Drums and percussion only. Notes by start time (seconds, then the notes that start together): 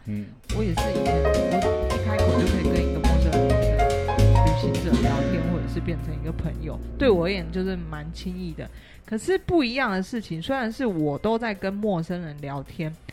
0.49 ride
0.77 hi-hat pedal, ride
0.95 ride
1.05 ride
1.34 hi-hat pedal, ride
1.51 ride
1.62 ride
1.90 hi-hat pedal, ride
2.19 ride
2.28 snare
2.37 snare
2.46 snare, hi-hat pedal, ride
2.65 kick, ride
2.76 ride
3.04 snare, hi-hat pedal, ride
3.21 kick, ride
3.33 ride
3.50 kick, ride
3.61 hi-hat pedal
3.79 ride
3.90 ride
4.19 hi-hat pedal, ride
4.35 ride
4.47 ride
4.74 hi-hat pedal, ride
4.92 snare
5.03 kick, crash
5.21 cymbal swell